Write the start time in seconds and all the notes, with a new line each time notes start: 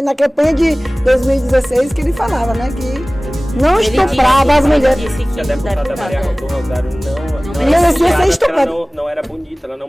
0.44 A#1 C#3 G#3 A#3 C4 C#4 F4 G#4 A#4, kick, low conga, shaker
0.59 shaker
0.71 open hi-hat, shaker
0.85 A#1 G#3 C#4 F4 C5 C#5, cross-stick, shaker
0.97 kick, shaker
1.12 shaker
1.23 A#1, open hi-hat, low conga, shaker
1.38 high conga, shaker
1.49 kick, low conga, shaker
1.64 cross-stick, shaker
1.75 open hi-hat, high conga, shaker
1.91 kick, shaker
2.02 G#1, kick, high conga, shaker
2.17 cross-stick, shaker
2.28 A#1 G#3 C4 C#4 F4 G#4, open hi-hat, high conga, low conga, shaker
2.44 G#1, shaker
2.54 A#1 G#3 C4 C#4 F4 A#4, kick, low conga, shaker
2.70 shaker
2.81 A#1, open hi-hat, shaker
2.96 G#3 C4 C#4 F4 C5, cross-stick, shaker
3.07 kick, shaker
3.22 shaker
3.33 G#1, open hi-hat, low conga, shaker
3.49 high conga, shaker
3.60 kick, low conga, shaker
3.75 shaker
3.86 A#1 G#5, open hi-hat, high conga, shaker
4.01 kick, cross-stick, shaker
4.12 A#1 D#5, kick, high conga, shaker
4.28 shaker
4.39 C#2, open hi-hat, high conga, low conga, shaker
4.54 A#1 G#3 C4 C#4 F4 A#4, shaker
4.65 G#1 B2 G#3 B3 D#4 F#4 A#4, kick, low conga, shaker
4.80 shaker
4.91 open hi-hat, shaker
5.06 G#1 G#3 B3 D#4 F#4 A#4, cross-stick, shaker
5.18 kick, shaker
5.33 shaker
5.44 G#1, open hi-hat, low conga, shaker
5.59 high conga, shaker
5.70 D#4 B4, kick, low conga, shaker
5.85 F4 C#5, cross-stick, shaker
5.96 F#4 D#5, open hi-hat, high conga, shaker
6.12 kick, shaker
6.23 G#1 F4 C#5, kick, high conga, shaker
6.38 D#4 B4, cross-stick, shaker
6.49 C2 C3 D#3 G3 A#3 C4 D4 D#4 A#4, open hi-hat, high conga, low conga, shaker
6.64 A#1, shaker
6.75 C2, kick, low conga, shaker
6.91 shaker
7.02 C2, open hi-hat, shaker
7.17 G3 C4 D4 D#4 F4, cross-stick, shaker
7.28 kick, shaker
7.43 shaker
7.54 A#1, open hi-hat, low conga, shaker
7.70 high conga, shaker
7.81 kick, low conga, shaker
7.96 cross-stick, shaker
8.07 C2, open hi-hat, high conga, shaker
8.22 kick, cross-stick, shaker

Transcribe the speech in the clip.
Na campanha de 2016 que ele falava, né? Que Ele disse, não Ele estuprava disse- as ele mulheres. disse que a deputada deputada, Maria é. do Rosário não, Não não, merecia era ser estuprada não, não era bonita, ela não